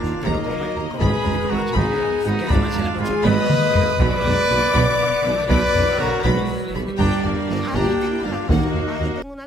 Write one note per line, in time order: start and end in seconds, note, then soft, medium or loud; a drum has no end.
0.00 0.09 D#2 medium
0.00 0.12 D#2 medium
0.00 0.26 A#3 medium
0.00 0.28 D4 medium
0.00 0.26 F4 loud
0.00 0.26 F5 medium
0.25 0.34 D#2 medium
0.25 0.35 D#2 medium
0.25 0.37 D#2 medium
0.25 0.51 G#3 medium
0.25 0.83 A#3 medium
0.25 0.99 D#4 loud
0.25 1.01 D#5 medium
0.25 0.49 A#5 medium
0.25 taiko medium
0.51 0.75 F#3 medium
0.75 0.84 D#2 medium
0.75 0.87 D#2 medium
0.75 1.00 A#3 medium
0.75 0.83 A#5 medium
0.99 1.08 G#1 medium
0.99 1.12 G#1 medium
0.99 1.09 G#2 loud
0.99 1.75 G#3 medium
0.99 1.52 G#4 loud
0.99 1.51 B4 loud
0.99 1.49 B5 medium
0.99 1.24 B5 medium
0.99 taiko loud
1.24 1.36 G#1 medium
1.24 1.34 G#1 medium
1.24 1.34 G#2 medium
1.24 1.32 A#5 medium
1.24 taiko low medium
1.49 1.61 G#1 medium
1.49 1.60 G#1 medium
1.49 1.59 G#2 medium
1.49 1.77 F#4 medium
1.49 1.76 A#4 loud
1.49 1.75 A#5 medium
1.49 1.57 B5 medium
1.73 1.83 G#1 medium
1.73 1.86 G#1 medium
1.73 1.84 G#2 medium
1.73 2.49 B3 medium
1.73 2.24 D#4 loud
1.73 2.26 G#4 loud
1.73 2.24 G#5 medium
1.73 1.98 B5 medium
1.73 taiko medium
2.23 2.36 G#1 medium
2.23 2.34 G#1 medium
2.23 2.34 G#2 medium
2.23 2.52 D#4 medium
2.23 2.49 F#5 medium
2.23 2.33 B5 medium
2.28 2.52 F#4 loud
2.48 2.61 G#1 medium
2.48 2.59 G#1 loud
2.48 2.59 G#2 loud
2.48 3.24 G#3 medium
2.48 3.00 D4 loud
2.48 3.00 F4 loud
2.48 2.99 F5 medium
2.48 2.73 B5 medium
2.48 taiko loud
2.74 2.83 G#1 medium
2.74 2.86 G#1 medium
2.74 2.85 G#2 medium
2.74 2.82 A#5 medium
2.74 taiko low medium
2.99 3.07 G#1 medium
2.99 3.10 G#1 medium
2.99 3.09 G#2 medium
2.99 3.25 F4 medium
2.99 3.25 G#4 loud
2.99 3.25 G#5 medium
2.99 3.07 B5 medium
3.23 3.33 G#1 loud
3.23 3.36 G#1 loud
3.23 3.34 G#2 loud
3.23 3.50 B3 medium
3.23 3.99 B4 loud
3.23 3.84 D#5 loud
3.23 3.47 B5 loud
3.23 4.00 D#6 loud
3.23 taiko high medium
3.50 3.75 A#3 medium
3.50 taiko mid medium
3.73 3.85 G#1 medium
3.73 3.83 G#1 medium
3.73 3.84 G#2 medium
3.73 3.99 G#3 medium
3.73 3.81 B5 medium
3.73 taiko low loud
3.98 4.08 B1 loud
3.98 4.10 B1 loud
3.98 4.08 B2 loud
3.98 4.24 F#3 medium
3.98 5.20 B4 loud
3.98 5.47 D5 loud
3.98 4.23 B5 medium
3.98 5.47 D6 loud
3.98 taiko loud
4.24 4.34 B1 medium
4.24 4.33 B1 medium
4.24 4.33 B2 medium
4.24 4.49 G#3 medium
4.24 4.34 A#5 medium
4.24 taiko low medium
4.48 4.58 B1 medium
4.48 4.60 B1 medium
4.48 4.58 B2 medium
4.48 4.73 A#3 medium
4.48 4.58 B5 medium
4.73 4.83 B1 loud
4.73 4.85 B1 loud
4.73 4.83 B2 loud
4.73 5.49 B3 loud
4.73 4.98 B5 loud
4.73 taiko medium
5.24 5.33 B1 medium
5.24 5.35 B1 medium
5.24 5.33 B2 medium
5.24 5.32 B5 medium
5.48 5.58 B1 loud
5.48 5.60 B1 loud
5.48 5.57 B2 loud
5.48 6.24 F#3 medium
5.48 6.01 B4 loud
5.48 5.99 D5 loud
5.48 5.73 B5 medium
5.48 5.98 D6 loud
5.48 taiko loud
5.74 5.82 B1 medium
5.74 5.85 B1 medium
5.74 5.83 B2 medium
5.74 5.82 A#5 medium
5.74 taiko low medium
5.99 6.10 B1 medium
5.99 6.08 B1 medium
5.99 6.07 B2 medium
5.99 6.24 F#4 loud
5.99 6.25 A#4 loud
5.99 6.24 A#5 loud
5.99 6.08 B5 medium
6.22 6.35 B1 loud
6.22 6.33 B1 loud
6.22 6.32 B2 loud
6.22 6.49 G#3 medium
6.22 6.49 F#4 medium
6.22 6.49 B4 loud
6.22 6.48 B5 medium
6.22 6.48 B5 loud
6.22 taiko medium
6.49 6.74 F#3 medium
6.73 6.83 B1 medium
6.73 6.85 B1 medium
6.73 6.82 B2 medium
6.73 7.74 G3 medium
6.73 6.82 B5 medium
6.97 7.09 G1 loud
6.97 7.07 G1 medium
6.97 7.07 G2 loud
6.97 7.23 D4 loud
6.97 7.23 G4 loud
6.97 7.22 G5 loud
6.97 7.22 A#5 medium
6.97 taiko loud
7.22 7.34 G1 medium
7.22 7.33 G1 medium
7.22 7.33 G2 medium
7.22 7.76 A#3 medium
7.22 7.75 D4 loud
7.22 7.73 D5 medium
7.22 7.31 A5 medium
7.22 taiko low medium
7.47 7.59 G1 medium
7.47 7.57 G1 medium
7.47 7.57 G2 medium
7.47 7.55 A#5 medium
7.73 7.82 G1 medium
7.73 7.85 G1 medium
7.73 7.82 G2 medium
7.73 8.49 A#3 medium
7.73 8.24 D4 loud
7.73 8.24 G4 loud
7.73 8.23 G5 loud
7.73 7.98 A#5 medium
7.73 taiko medium
8.22 8.32 G1 medium
8.22 8.34 G1 medium
8.22 8.33 G2 medium
8.22 8.51 D4 medium
8.22 8.49 F4 loud
8.22 8.48 F5 medium
8.22 8.33 A#5 medium
8.47 8.59 D#2 medium
8.47 8.57 D#2 medium
8.47 8.58 D#2 medium
8.47 9.20 D#3 loud
8.47 9.22 A#3 medium
8.47 9.22 F#4 medium
8.47 9.22 D#5 medium
8.47 8.73 F#5 medium
8.47 taiko loud
8.51 9.22 D#4 loud
8.73 8.82 D#2 medium
8.73 8.84 D#2 medium
8.73 8.83 D#2 medium
8.73 8.81 F5 medium
8.73 taiko low medium
8.98 9.09 D#2 medium
8.98 9.08 D#2 medium
8.98 9.06 F#5 medium